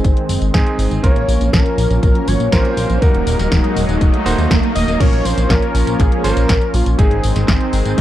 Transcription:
Already playing: analog synth pad D#3 G#3 C4, electric grand piano G#3 C4 D#4 G#4, riser
0.04 analog synth bass G#1, kick, closed hi-hat, tambourine
0.17 closed hi-hat
0.29 analog synth bass F#1, open hi-hat, tambourine
0.41 analog synth bass G#1, closed hi-hat, tambourine
0.54 analog synth bass G#1, electric grand piano G#3 C4 D#4 G#4, kick, snare, closed hi-hat, tambourine
0.67 closed hi-hat
0.78 analog synth bass G#1, open hi-hat, tambourine
0.91 analog synth bass G#1, closed hi-hat, tambourine
1.03 analog synth bass A#1, analog synth pad F3 A#3 C#4, electric grand piano A#3 C#4 F4 A#4, analog synth lead C#5, kick, closed hi-hat, tambourine
1.16 analog synth bass A#1, closed hi-hat
1.28 analog synth bass A#1, open hi-hat, tambourine
1.41 analog synth bass A#1, closed hi-hat, tambourine
1.53 analog synth bass A#1, analog synth lead A#4, kick, snare, closed hi-hat, tambourine
1.66 closed hi-hat
1.78 analog synth bass A#1, open hi-hat, tambourine
1.90 analog synth bass A#1, closed hi-hat, tambourine
2.03 analog synth bass A#1, analog synth lead A#4, kick, closed hi-hat, tambourine
2.15 closed hi-hat
2.27 analog synth bass G#1, analog synth lead C#5, open hi-hat, tambourine
2.40 analog synth bass A#1, closed hi-hat, tambourine
2.52 analog synth bass A#1, electric grand piano A#3 C#4 F4 A#4, analog synth lead C5, kick, snare, closed hi-hat, tambourine
2.65 closed hi-hat
2.77 analog synth bass A#1, open hi-hat, tambourine
2.89 analog synth bass A#1, closed hi-hat, tambourine
3.02 analog synth bass D#1, analog synth pad F#3 D#4, electric grand piano A#3 D#4 F#4 A#4, analog synth lead A#4, kick, closed hi-hat, tambourine
3.14 analog synth bass D#1, closed hi-hat
3.27 analog synth bass D#1, open hi-hat, tambourine
3.39 analog synth bass D#1, snare, closed hi-hat, tambourine
3.51 analog synth bass D#1, kick, snare, closed hi-hat, tambourine
3.64 closed hi-hat
3.76 analog synth bass D#1, open hi-hat, tambourine
3.88 analog synth bass D#1, closed hi-hat, tambourine
4.01 analog synth bass D#1, kick, closed hi-hat, tambourine, swell
4.14 closed hi-hat
4.26 analog synth bass D#1, electric grand piano A#3 D#4 F#4 C5, open hi-hat, tambourine
4.38 analog synth bass D#2, closed hi-hat, tambourine
4.51 analog synth bass D#1, kick, snare, closed hi-hat, tambourine
4.63 closed hi-hat
4.75 analog synth bass D#1, analog synth lead D#5, open hi-hat, tambourine
4.88 analog synth bass D#1, closed hi-hat, tambourine
5.00 analog synth bass A#1, analog synth pad F3 A#3 C#4, electric grand piano A#3 C#4 F4 A#4, analog synth lead C#5, kick, closed hi-hat, crash, tambourine
5.12 analog synth bass A#1, closed hi-hat
5.25 analog synth bass A#1, analog synth lead C5, open hi-hat, tambourine
5.37 analog synth bass A#1, closed hi-hat, tambourine
5.50 analog synth bass A#1, analog synth lead A#4, kick, snare, clap, closed hi-hat, tambourine
5.62 closed hi-hat
5.74 analog synth bass A#1, open hi-hat, tambourine
5.87 analog synth bass A#1, closed hi-hat, tambourine
5.99 analog synth bass A#1, analog synth lead G#4, kick, clap, closed hi-hat, tambourine
6.12 closed hi-hat
6.24 analog synth bass G#1, electric grand piano A#3 C#4 F4 C5, analog synth lead A#4, open hi-hat, tambourine
6.37 analog synth bass A#1, closed hi-hat, tambourine
6.49 analog synth bass A#1, kick, snare, clap, closed hi-hat, tambourine
6.62 closed hi-hat
6.74 analog synth bass A#1, analog synth lead F4, open hi-hat, tambourine
6.86 analog synth bass A#1, closed hi-hat, tambourine
6.98 analog synth bass G#1, analog synth pad D#3 G#3 C4, electric grand piano G#3 C4 D#4 G#4, analog synth lead G#4, kick, closed hi-hat, tambourine
7.11 analog synth bass G#1, closed hi-hat
7.24 analog synth bass G#1, open hi-hat, tambourine
7.36 analog synth bass G#1, snare, closed hi-hat, tambourine
7.48 analog synth bass G#1, kick, snare, clap, closed hi-hat, tambourine
7.61 closed hi-hat
7.73 analog synth bass G#1, open hi-hat, tambourine
7.85 analog synth bass G#1, closed hi-hat, tambourine
7.98 analog synth bass G#1

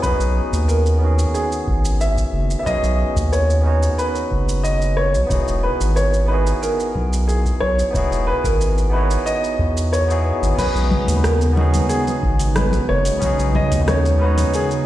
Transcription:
0.00 analog synth bass B1, tine electric piano B3 C#4 D#4, grand piano B4, kick, shaker
0.06 tine electric piano F#4 G#4
0.19 analog synth bass B1, shaker
0.53 analog synth bass D#2, shaker
0.68 grand piano A#4, shaker
0.86 shaker
0.99 tine electric piano B3 C#4
1.03 tine electric piano D#3 F#4 G#4
1.19 shaker
1.34 grand piano G#4, shaker
1.52 shaker
1.68 analog synth bass G#1, kick
1.85 shaker
2.01 grand piano E5, shaker
2.18 kick, shaker
2.33 analog synth bass F#1
2.51 shaker
2.59 tine electric piano B3, grand piano E5
2.65 analog synth bass B1, tine electric piano C#4 D#4, grand piano D#5, kick, shaker
2.69 tine electric piano F#4 G#4
2.83 analog synth bass B1, shaker
3.16 analog synth bass D#2, kick, shaker
3.33 grand piano C#5, shaker
3.50 shaker
3.61 tine electric piano B3 C#4 D#4
3.67 tine electric piano F#4 C#5
3.83 shaker
3.98 grand piano B4, shaker
4.16 shaker
4.31 analog synth bass F#1, kick
4.49 shaker
4.64 grand piano D#5, shaker
4.82 shaker
4.97 grand piano C#5
5.15 analog synth bass B1, shaker
5.27 analog synth bass E1, tine electric piano B3 D#4 E4, kick
5.31 tine electric piano F#4 G#4, shaker
5.48 analog synth bass E1, shaker
5.63 grand piano B4
5.81 analog synth bass G#1, shaker
5.96 grand piano C#5, shaker
6.14 shaker
6.26 tine electric piano B3 D#4, grand piano B4
6.30 tine electric piano E4 F#4 G#4
6.47 shaker
6.62 grand piano A#4, shaker
6.80 shaker
6.95 analog synth bass B1, kick
7.13 shaker
7.28 grand piano G#4, shaker
7.45 kick, shaker
7.60 analog synth bass B1, grand piano C#5
7.79 shaker
7.91 analog synth bass E1, tine electric piano B3 D#4 E4, kick
7.95 tine electric piano F#4 G#4, shaker
8.12 analog synth bass E1, shaker
8.27 grand piano B4
8.44 analog synth bass G#1, grand piano A#4, kick, shaker
8.61 shaker
8.78 shaker
8.90 tine electric piano B3 D#4 E4, grand piano B4
8.96 tine electric piano F#4 C#5
9.11 shaker
9.26 grand piano D#5, shaker
9.44 shaker
9.59 analog synth bass E2, kick
9.77 shaker
9.93 grand piano C#5, shaker
10.08 tine electric piano B3 D#4 E4 F#4, shaker
10.12 tine electric piano G#4
10.42 analog synth bass G#1, shaker
10.55 analog synth bass B1, analog synth pad C#3 G#3 D#4, tine electric piano B3 C#4, grand piano B4, kick, open hi-hat, crash
10.59 analog synth pad B3, tine electric piano D#4 F#4 G#4, shaker
10.75 analog synth bass B1, shaker
10.91 muted conga, high conga
11.08 analog synth bass D#2, open hi-hat, shaker
11.16 grand piano B4
11.24 grand piano A#4, cross-stick, open hi-hat, shaker
11.41 shaker
11.53 tine electric piano B3 C#4
11.57 tine electric piano D#4 F#4 G#4, muted conga
11.74 open hi-hat, high conga, shaker
11.89 grand piano G#4, open hi-hat, shaker
12.07 muted conga, shaker
12.23 analog synth bass G#1, kick
12.39 open hi-hat, shaker
12.56 grand piano B4, cross-stick, open hi-hat, high conga, shaker
12.73 kick, muted conga, shaker
12.89 analog synth bass F#1, grand piano C#5
13.05 open hi-hat, shaker
13.19 analog synth bass B1, tine electric piano B3 C#4 D#4, analog synth pad C#4, kick, open hi-hat, muted conga, shaker
13.24 tine electric piano F#4 G#4
13.39 analog synth bass B1, shaker
13.55 grand piano D#5, high conga
13.72 analog synth bass D#2, kick, open hi-hat, shaker
13.81 grand piano D#5
13.88 grand piano C#5, cross-stick, open hi-hat, muted conga, shaker
14.05 shaker
14.18 tine electric piano B3 C#4 D#4, grand piano B4
14.23 tine electric piano F#4 C#5
14.38 open hi-hat, muted conga, high conga, shaker
14.54 grand piano G#4, open hi-hat, shaker
14.71 shaker

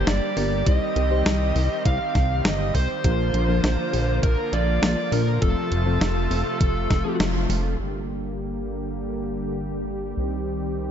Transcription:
Already playing: supersaw synth D3 G3 A#3 G4, fm electric piano G3 A#3 D4 G4 A#4
0.07 analog synth bass G1, lead electric guitar D5, snare, closed hi-hat
0.37 analog synth bass G1, fm electric piano G3 A#3 D4 G4 A#4, lead electric guitar D5, open hi-hat
0.66 analog synth bass C2, supersaw synth D#3 C4, fm electric piano G3 C4 D#4 G4 C5, lead electric guitar D#5, kick, closed hi-hat
0.96 analog synth bass C2, closed hi-hat
1.11 fm electric piano G3 C4 D#4 G4 C5
1.26 analog synth bass C2, snare, closed hi-hat
1.56 analog synth bass C2, open hi-hat
1.85 analog synth bass C2, lead electric guitar F5, kick, closed hi-hat
2.15 analog synth bass C2, kick, snare, closed hi-hat
2.45 analog synth bass G1, lead electric guitar D#5, snare, closed hi-hat
2.75 analog synth bass C2, lead electric guitar C5, kick, open hi-hat
3.04 analog synth bass A#1, supersaw synth D3 F3 A#3 F4, fm electric piano F3 A#3 D4 F4 A#4, kick, closed hi-hat
3.34 analog synth bass A#1, closed hi-hat
3.49 fm electric piano F3 A#3 D4 F4 A#4
3.64 analog synth bass A#1, snare, closed hi-hat
3.93 analog synth bass A#1, open hi-hat
4.23 analog synth bass A#1, lead electric guitar A#4, kick, closed hi-hat
4.52 analog synth bass A#1, lead electric guitar D5, closed hi-hat
4.82 analog synth bass A#1, lead electric guitar D5, snare, closed hi-hat
5.12 analog synth bass A#1, fm electric piano F3 A#3 D4 F4 A#4, lead electric guitar A#4, open hi-hat
5.42 analog synth bass F1, supersaw synth C3 A3 F4, fm electric piano F3 A3 C4 F4 A4, lead electric guitar A4, kick, closed hi-hat
5.71 analog synth bass F1, closed hi-hat
5.86 fm electric piano F3 A3 C4 F4 A4
6.01 analog synth bass F1, snare, closed hi-hat
6.31 analog synth bass F1, open hi-hat
6.61 analog synth bass F1, kick, closed hi-hat
6.90 analog synth bass F1, kick, snare, closed hi-hat
7.05 fm electric piano F3 A3 C4 F4 A4
7.20 analog synth bass F1, snare, closed hi-hat
7.49 analog synth bass F1, open hi-hat
7.79 supersaw synth D3 G3 A#3 G4
10.17 analog synth bass C2, supersaw synth D#3 C4

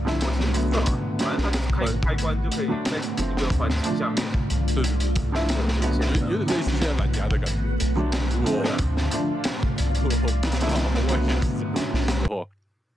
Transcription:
Already playing: sub bass C2, string machine A3 F4 D5 F5
0.05 upright piano D3 F3 A3 E4, snare
0.21 snare, closed hi-hat
0.40 snare
0.53 upright piano D3 F#3 A3 B3, closed hi-hat
0.72 snare
0.86 string machine B4 F#5, kick, closed hi-hat
1.19 upright piano D3 F#3 A3 C#4, snare, closed hi-hat
1.38 sub bass B1, snare
1.53 snare, closed hi-hat
1.70 kick
1.86 sub bass A1, closed hi-hat
2.03 kick
2.18 closed hi-hat
2.52 closed hi-hat
2.68 upright piano D3 F#3 A3 D4
2.85 snare, closed hi-hat
3.02 closed hi-hat
3.17 sub bass F#1, upright piano D3 F3 A3 C4, closed hi-hat
3.37 snare
3.50 sub bass D2, string machine F4 D5 F5, kick, closed hi-hat
3.70 snare
3.83 upright piano D3 F3 A3 D4, closed hi-hat
4.17 snare, closed hi-hat
4.34 kick
4.50 sub bass C2, closed hi-hat
4.68 closed hi-hat
4.84 closed hi-hat
5.00 closed hi-hat
5.15 kick, closed hi-hat
5.32 upright piano D3 F3 A3 E4, snare
5.49 snare, closed hi-hat
5.68 snare
5.81 upright piano D3 F#3 A3 B3, closed hi-hat
6.01 snare
6.15 string machine B4 F#5, kick, closed hi-hat
6.46 upright piano D3 F#3 A3 C#4, snare, closed hi-hat
6.66 sub bass B1, snare
6.82 snare, closed hi-hat
6.99 kick
7.14 sub bass A1, closed hi-hat
7.31 kick
7.46 closed hi-hat
7.80 sub bass B1, closed hi-hat
7.95 upright piano D3 F#3 A3 D4
8.12 snare, closed hi-hat
8.31 closed hi-hat
8.44 upright piano D3 F3 A3 C4, closed hi-hat
8.64 snare
8.78 sub bass D2, string machine A3 F4 D5 F5, kick, closed hi-hat
8.97 snare
9.11 upright piano D3 F3 A3 D4, closed hi-hat
9.44 snare, closed hi-hat
9.63 kick
9.78 sub bass C2, closed hi-hat
9.95 closed hi-hat
10.10 closed hi-hat
10.28 closed hi-hat
10.43 snare, closed hi-hat
10.52 snare, closed hi-hat
10.60 upright piano D3 F3 A3 E4, snare, closed hi-hat
10.69 snare, closed hi-hat
10.75 snare, closed hi-hat
10.94 snare
11.09 upright piano D3 F#3 A3 B3, closed hi-hat
11.28 snare
11.42 string machine B4 F#5, kick, closed hi-hat
11.74 upright piano D3 F#3 A3 C#4, snare, closed hi-hat
11.93 sub bass B1, snare
12.08 snare, closed hi-hat

